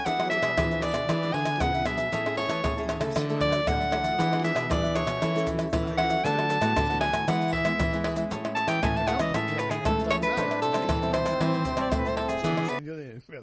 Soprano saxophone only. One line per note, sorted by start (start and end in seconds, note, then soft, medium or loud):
0.06 0.29 F#5 loud
0.30 0.84 E5 loud
0.82 1.35 D5 medium
1.34 1.62 G#5 loud
1.61 1.88 F#5 medium
1.86 2.37 E5 medium
2.37 2.86 C#5 medium
3.41 3.70 D5 loud
3.68 4.44 F#5 loud
4.44 4.73 E5 medium
4.71 4.97 D5 medium
4.95 5.47 C#5 medium
5.98 6.26 F#5 loud
6.24 7.00 A5 loud
7.01 7.30 G#5 loud
7.28 7.52 F#5 medium
7.53 8.01 E5 loud
8.55 8.70 A5 loud
8.69 8.84 G5 medium
8.83 8.98 G#5 medium
8.97 9.09 A5 loud
9.07 9.22 F#5 medium
9.20 9.36 D#5 medium
9.34 9.60 E5 loud
9.59 9.72 B4 medium
9.70 9.84 G#4 medium
9.86 10.01 A4 medium
10.10 10.17 C#5 medium
10.23 10.60 B4 medium
10.62 11.11 A4 medium
11.13 11.83 C5 medium
11.81 11.91 D5 medium
11.90 12.00 C5 medium
11.99 12.10 B4 medium
12.08 12.16 C5 medium
12.17 12.30 A4 medium
12.29 12.70 G#4 medium
12.69 12.79 B4 medium